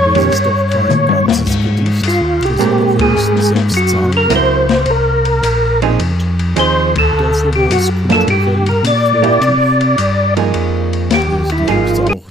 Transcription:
Already playing: F2 C#5
0.15 D#3 A#3 C#4 G4, ride
0.32 G2, ride
0.71 ride
0.89 A#2, hi-hat pedal, mid tom
1.09 G2, high tom
1.27 D#2, snare
1.46 G#2, kick, crash
1.86 ride
2.02 G2, hi-hat pedal, ride
2.08 F4
2.21 D#2
2.41 C2, ride
2.45 G4
2.59 A#2 G#3 C4 A#4, ride
2.99 G#4, kick, ride
3.16 G#2, hi-hat pedal
3.36 snare
3.55 snare, ride
3.72 F#2, ride
3.77 F#4
4.12 ride
4.17 A#4
4.29 C#2 F#3 C4 E4 A#4, hi-hat pedal, ride
4.36 C5
4.69 snare, ride
4.86 C2, ride
4.90 A#4
5.25 ride
5.43 A#1, hi-hat pedal, ride
5.82 F3 C4 D#4 G#4, ride
5.99 F2, ride
6.39 ride
6.56 D#2 F3 C4 D#4 G#4 C5, hi-hat pedal, ride
6.96 A4, kick, ride
7.13 D2
7.52 G4, ride
7.69 F#2 F#4, hi-hat pedal, ride
8.09 F3 A#3 D4 A4, snare, ride
8.27 G2 G4, ride
8.66 A#4, ride
8.83 A#2 D5, hi-hat pedal, ride
9.22 A#3 E4 G4, ride
9.41 C3, ride
9.81 ride
9.98 G2, hi-hat pedal, ride
10.37 F3 A#3 D#4 G#4, ride
10.54 F2, ride
10.93 ride
11.10 D#2 G4, snare, hi-hat pedal, ride
11.49 E4, ride
11.67 G#1 F3 A#3 D#4 F4 G#4, ride
12.06 G#4, ride

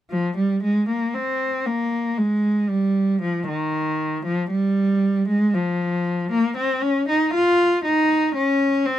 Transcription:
0.10 F3
0.36 G3
0.63 G#3
0.89 A#3
1.14 C4
1.66 A#3
2.17 G#3
2.69 G3
3.21 F3
3.48 D#3
4.25 F3
4.50 G3
5.28 G#3
5.54 F3
6.31 A#3
6.57 C4
6.82 C#4
7.09 D#4
7.34 F4
7.84 D#4
8.35 C#4
8.86 C4

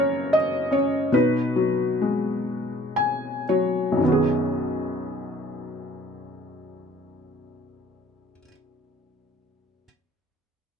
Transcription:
Already playing: F#2 C#3 A#3 A#4 B4 C#5
0.33 D#5
0.71 C#4 C#5
1.12 B2 D#4 B4
1.56 F#3
2.02 G#3
2.96 G#5
3.49 F#3 C#5
3.92 B1
3.97 F#2 D#3
4.04 B3
4.08 F#4 G#4

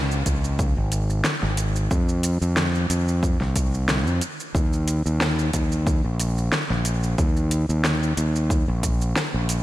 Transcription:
Already playing: C#2
0.11 shaker
0.26 C#2, kick, closed hi-hat, shaker
0.44 shaker
0.59 kick, shaker
0.77 G#1
0.92 closed hi-hat, shaker
1.10 shaker
1.24 snare, shaker
1.43 G#1, snare
1.57 closed hi-hat, shaker
1.76 shaker
1.91 F2, kick, shaker
2.09 shaker
2.23 closed hi-hat, shaker
2.42 F2, shaker
2.57 snare, shaker
2.75 shaker
2.90 F2, closed hi-hat, shaker
3.08 shaker
3.23 kick, shaker
3.41 C2, snare
3.56 kick, closed hi-hat, shaker
3.74 shaker
3.89 snare, shaker
4.07 F2, shaker
4.21 closed hi-hat, shaker
4.40 shaker
4.55 D#2, kick, shaker
4.73 shaker
4.88 closed hi-hat, shaker
5.06 D#2, shaker
5.21 snare, shaker
5.39 shaker
5.53 D#2, kick, closed hi-hat, shaker
5.72 shaker
5.87 kick, shaker
6.05 A#1
6.20 closed hi-hat, shaker
6.38 shaker
6.52 snare, shaker
6.70 A#1, snare
6.85 closed hi-hat, shaker
7.03 shaker
7.18 D#2, kick, shaker
7.37 shaker
7.51 closed hi-hat, shaker
7.69 D#2, shaker
7.84 snare, shaker
8.03 shaker
8.17 D#2, closed hi-hat, shaker
8.36 shaker
8.50 kick, shaker
8.68 A#1
8.83 kick, closed hi-hat, shaker
9.02 shaker
9.16 snare, shaker
9.34 A#1
9.49 closed hi-hat, shaker

